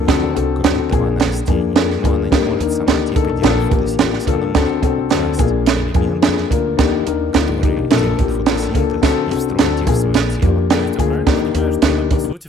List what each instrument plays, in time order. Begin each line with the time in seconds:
0.07 upright bass D2, upright piano C4 D4 F#4 A4, kick, snare, closed hi-hat
0.35 upright bass C2, upright piano C4 D4 F#4 A4, closed hi-hat
0.64 upright bass D2, upright piano C4 D4 F#4 A4, snare, closed hi-hat
0.91 upright bass A#1, upright piano A#3 C4 F4 G#4, kick, closed hi-hat
0.98 upright piano D4
1.20 snare, closed hi-hat
1.48 upright bass F2, upright piano A#3 D4 F4 G#4, kick, closed hi-hat
1.75 upright piano A#3 D4 F4 G#4, snare, closed hi-hat
1.90 snare
2.04 upright bass D2, upright piano A#3 D4 F4 G#4, kick, closed hi-hat
2.31 upright bass D#2, upright piano A#3 D4 D#4 G4, kick, snare, closed hi-hat
2.59 upright bass D#2, upright piano A#3 D4 D#4 A#4, closed hi-hat
2.86 upright bass D2, upright piano A#3 D4 D#4 G4, snare, closed hi-hat
3.14 upright piano A#3 D4 D#4 A4, kick, closed hi-hat
3.29 upright bass C2
3.42 upright bass A#1, upright piano A#3 D4 F4 A4, snare, closed hi-hat
3.70 upright bass A1, upright piano A#3 D4 F4 G4, kick, closed hi-hat
3.98 upright piano A#3 D4 F4 G4, snare, closed hi-hat
4.13 snare
4.26 upright bass C#2, upright piano A#3 D4 F4 A4, kick, closed hi-hat
4.54 upright bass D2, upright piano C4 D4 F#4 A4, kick, snare, closed hi-hat
4.82 upright bass C2, upright piano C4 D4 F#4 A4, kick, closed hi-hat
5.10 upright bass D2, upright piano C4 D4 F#4 A4, snare, closed hi-hat
5.38 upright bass A#1, upright piano A#3 C4 F4 G#4, kick, closed hi-hat
5.45 upright piano D4
5.66 snare, closed hi-hat
5.94 upright bass F2, upright piano A#3 D4 F4 G#4, kick, closed hi-hat
6.22 upright piano A#3 D4 F4 G#4, snare, closed hi-hat
6.37 snare
6.50 upright bass D2, upright piano A#3 D4 F4 A#4, kick, closed hi-hat
6.77 upright bass D#2, upright piano A#3 D4 D#4 G4, kick, snare, closed hi-hat
7.05 upright bass D#2, upright piano A#3 D4 D#4 A#4, closed hi-hat
7.34 upright bass D2, upright piano A#3 D4 D#4 F4, snare, closed hi-hat
7.62 upright piano A#3 D4 D#4 G4, kick, closed hi-hat
7.77 upright bass C2
7.90 upright bass A#1, upright piano A#3 D4 F4 A4, snare, closed hi-hat
8.18 upright bass A1, upright piano A#3 D4 F4 G4, kick, closed hi-hat
8.46 upright piano A#3 D4 F4 A4, snare, closed hi-hat
8.61 snare
8.74 upright bass C#2, upright piano A#3 D4 F4 A4, kick, closed hi-hat
9.02 upright bass D2, upright piano C4 D4 F#4 A4, kick, snare, closed hi-hat
9.30 upright bass C2, upright piano C4 D4 F#4 A4, closed hi-hat
9.58 upright bass D2, upright piano C4 D4 F#4 A4, snare, closed hi-hat
9.86 upright bass A#1, upright piano A#3 C4 F4 G#4, kick, closed hi-hat
9.94 upright piano D4
10.14 snare, closed hi-hat
10.42 upright bass F2, upright piano A#3 D4 F4 G4, kick, closed hi-hat
10.70 upright piano A#3 D4 F4 G#4, snare, closed hi-hat
10.98 upright bass D2, upright piano A#3 D4 F4 G#4, kick, closed hi-hat
11.26 upright bass D#2, upright piano A#3 D4 D#4 G4, kick, snare, closed hi-hat
11.54 upright bass D#2, upright piano A#3 D4 D#4 G4, closed hi-hat
11.82 upright bass D2, upright piano A#3 D4 D#4 G4, snare, closed hi-hat
12.11 upright piano A#3 D4 D#4 G4, kick, closed hi-hat
12.24 upright bass C2